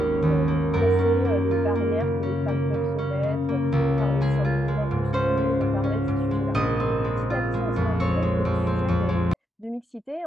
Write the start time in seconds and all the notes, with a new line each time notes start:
Already playing: G#1 D#2 G#3 A#3 F#4 C#5 D#5
0.00 C#4
0.22 D#2
0.48 A#3
0.74 F#2 A#4
0.99 C#4
1.25 A#3
1.51 F4
1.75 A#3
2.00 C#3
2.23 C#4
2.48 A#3
2.74 C#3
2.98 C#4
3.23 C#3
3.49 A#3
3.72 C#2
3.98 C#4
4.21 G#3 G#4
4.45 F4
4.68 G#3
4.91 G#2
5.13 C#4 C5
5.37 G#3
5.61 G#2
5.84 C#4
6.08 G#2
6.31 G#3
6.54 A#1 D#5
6.80 C4
7.04 G#3
7.30 F4
7.54 G#3
7.76 F2
8.00 C4 C#5
8.22 G#3
8.45 F2
8.67 C4
8.88 F2
9.09 G#3